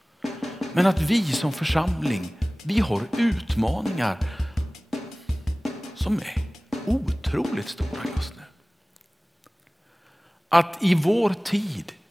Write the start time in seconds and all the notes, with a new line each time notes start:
0.24 snare
0.43 snare
0.61 snare
0.79 snare
0.97 kick, closed hi-hat
1.15 snare, closed hi-hat
1.33 snare, closed hi-hat
1.51 snare, closed hi-hat
1.69 kick, snare, closed hi-hat
1.88 kick, closed hi-hat
2.05 snare, closed hi-hat
2.23 closed hi-hat
2.42 kick, closed hi-hat
2.60 closed hi-hat
2.77 kick, closed hi-hat
2.96 snare, closed hi-hat
3.13 snare, closed hi-hat
3.32 kick, closed hi-hat
3.49 kick, closed hi-hat
3.68 kick, closed hi-hat
3.86 snare, closed hi-hat
4.03 closed hi-hat
4.21 kick, closed hi-hat
4.40 kick, closed hi-hat
4.57 kick, closed hi-hat
4.75 closed hi-hat
4.93 snare, closed hi-hat
5.12 closed hi-hat
5.29 kick, closed hi-hat
5.47 kick, closed hi-hat
5.65 snare, closed hi-hat
5.83 snare, closed hi-hat
6.01 kick, closed hi-hat
6.19 closed hi-hat
6.37 kick, closed hi-hat
6.55 closed hi-hat
6.73 snare, closed hi-hat
6.90 kick, closed hi-hat
7.08 kick, closed hi-hat
7.26 kick, closed hi-hat
7.45 snare, closed hi-hat
7.63 closed hi-hat
7.81 kick, snare
7.93 snare
8.05 snare
8.17 kick, crash